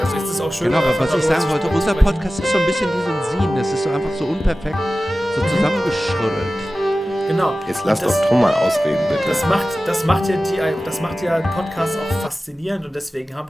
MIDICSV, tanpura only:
0, 0, Header, 1, 2, 480
1, 0, Start_track
1, 0, Tempo, 670391
1, 25, Time_signature, 5, 2, 24, 8
1, 8787, End_track
2, 0, Start_track
2, 0, Title_t, "Tanpura"
2, 0, Program_c, 0, 104
2, 0, Note_on_c, 0, 43, 55
2, 0, Note_on_c, 0, 50, 53
2, 0, Note_on_c, 0, 55, 64
2, 245, Note_off_c, 0, 43, 0
2, 248, Note_on_c, 0, 43, 52
2, 686, Note_off_c, 0, 50, 0
2, 689, Note_on_c, 0, 50, 52
2, 1127, Note_off_c, 0, 55, 0
2, 1127, Note_on_c, 0, 55, 52
2, 1571, Note_off_c, 0, 55, 0
2, 1571, Note_on_c, 0, 55, 53
2, 1988, Note_off_c, 0, 43, 0
2, 1991, Note_on_c, 0, 43, 51
2, 2418, Note_off_c, 0, 50, 0
2, 2420, Note_on_c, 0, 50, 51
2, 2859, Note_off_c, 0, 55, 0
2, 2859, Note_on_c, 0, 55, 66
2, 3306, Note_off_c, 0, 55, 0
2, 3306, Note_on_c, 0, 55, 55
2, 3727, Note_off_c, 0, 43, 0
2, 3730, Note_on_c, 0, 43, 54
2, 4174, Note_off_c, 0, 50, 0
2, 4177, Note_on_c, 0, 50, 52
2, 4618, Note_off_c, 0, 55, 0
2, 4618, Note_on_c, 0, 55, 62
2, 5055, Note_off_c, 0, 55, 0
2, 5055, Note_on_c, 0, 55, 57
2, 5493, Note_off_c, 0, 43, 0
2, 5495, Note_on_c, 0, 43, 54
2, 5930, Note_off_c, 0, 50, 0
2, 5933, Note_on_c, 0, 50, 60
2, 6373, Note_off_c, 0, 55, 0
2, 6373, Note_on_c, 0, 55, 56
2, 6798, Note_off_c, 0, 55, 0
2, 6798, Note_on_c, 0, 55, 62
2, 7223, Note_off_c, 0, 43, 0
2, 7226, Note_on_c, 0, 43, 54
2, 7646, Note_off_c, 0, 50, 0
2, 7649, Note_on_c, 0, 50, 64
2, 8087, Note_off_c, 0, 55, 0
2, 8087, Note_on_c, 0, 55, 52
2, 8540, Note_off_c, 0, 55, 0
2, 8540, Note_on_c, 0, 55, 61
2, 8787, Note_off_c, 0, 43, 0
2, 8787, Note_off_c, 0, 50, 0
2, 8787, Note_off_c, 0, 55, 0
2, 8787, End_track
0, 0, End_of_file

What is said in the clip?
Also es ist auch schön. Genau, aber was ich sagen wollte, unser. Podcast ist so ein bisschen wie so ein Scene. Das ist so einfach so unperfekt, so Mhm. zusammengeschrüttelt. Genau. Jetzt lass das, doch Tom mal ausreden, bitte. Das macht, das macht ja die, das macht ja Podcasts auch faszinierend und deswegen haben